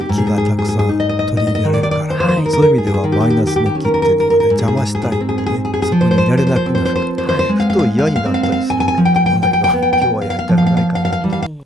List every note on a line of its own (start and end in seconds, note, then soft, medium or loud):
0.01 0.09 G4 medium
0.09 1.60 G#2 medium
0.18 0.26 G#4 medium
0.27 0.37 G#4 medium
0.38 0.48 G#4 medium
0.59 0.68 G#4 medium
0.69 0.78 G#4 medium
0.79 0.89 G#4 medium
0.89 2.00 D#4 soft
1.00 1.08 D#5 medium
1.09 1.18 D#5 medium
1.19 1.28 D#5 medium
1.37 1.46 D#5 medium
1.47 1.54 D#5 medium
1.55 1.64 D#5 medium
1.65 2.70 D#3 soft
1.74 1.82 D5 medium
1.83 1.90 D5 medium
1.91 2.00 D5 medium
2.10 2.18 C5 medium
2.20 2.27 C5 medium
2.28 2.36 C5 medium
2.37 3.05 D#4 soft
2.46 2.52 A#4 medium
2.53 2.61 A#4 medium
2.62 2.70 A#4 medium
2.78 2.86 G#4 medium
2.87 2.93 G#4 medium
2.94 3.03 G#4 medium
3.04 4.45 D#3 medium
3.12 3.19 G4 medium
3.20 3.29 G4 medium
3.30 3.39 G4 medium
3.47 3.55 G4 medium
3.56 3.65 G4 medium
3.66 3.75 G4 medium
3.75 4.49 C#4 soft
3.85 3.93 A#4 medium
3.94 4.01 A#4 medium
4.02 4.12 A#4 medium
4.20 4.29 A#4 medium
4.30 4.39 A#4 medium
4.40 4.49 A#4 medium
4.50 5.87 G#2 medium
4.59 4.67 G#4 medium
4.68 4.76 G#4 medium
4.77 4.85 G#4 medium
4.95 5.02 G#4 medium
5.03 5.11 G#4 medium
5.12 5.20 G#4 medium
5.20 5.91 C4 soft
5.29 5.37 G#4 medium
5.38 5.45 G#4 medium
5.46 5.55 G#4 medium
5.65 5.72 G#4 medium
5.74 5.81 G#4 medium
5.82 5.91 G#4 medium
5.92 7.47 F3 medium
6.01 6.09 C5 medium
6.11 6.17 C5 medium
6.18 6.27 C5 medium
6.37 6.45 C5 medium
6.47 6.55 C5 medium
6.56 6.65 C5 medium
6.66 7.90 C4 soft
6.75 6.84 C5 medium
6.85 6.94 C5 medium
6.96 7.07 C5 medium
7.18 7.28 C5 medium
7.29 7.38 C5 medium
7.39 7.50 C5 medium
7.49 8.62 G#3 soft
7.60 7.69 F5 medium
7.70 7.78 F5 medium
7.79 7.89 F5 medium
7.99 8.06 F5 medium
8.07 8.14 F5 medium
8.16 8.25 F5 medium
8.25 8.99 C4 soft
8.34 8.42 F5 medium
8.43 8.51 F5 medium
8.52 8.62 F5 medium
8.70 8.79 G#5 medium
8.80 8.87 G#5 medium
8.88 8.98 G#5 medium
8.98 10.43 F3 medium
9.05 9.15 G5 medium
9.16 9.25 G5 medium
9.26 9.36 G5 medium
9.43 9.52 G5 medium
9.53 9.63 G5 medium
9.64 9.73 G5 medium
9.73 10.85 B3 soft
9.82 9.92 G5 medium
9.93 10.00 G5 medium
10.02 10.10 G5 medium
10.22 10.29 F5 medium
10.30 10.38 F5 medium
10.39 10.48 F5 medium
10.49 11.46 F3 medium
10.58 10.65 F5 medium
10.66 10.76 F5 medium
10.77 10.86 F5 medium
10.95 11.04 F5 medium
11.05 11.11 F5 medium
11.13 11.22 F5 medium
11.24 11.46 G3 soft
11.33 11.41 F5 medium
11.42 11.46 F5 medium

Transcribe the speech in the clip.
気がたくさん取り入れられるから、はい。そういう意味ではマイナスの気っていうのがね邪魔したい、ね、そこにいられなくなるからはい。ふと嫌になったりするんだろうと思うんだけど 今日はやりたくないかなと、うん。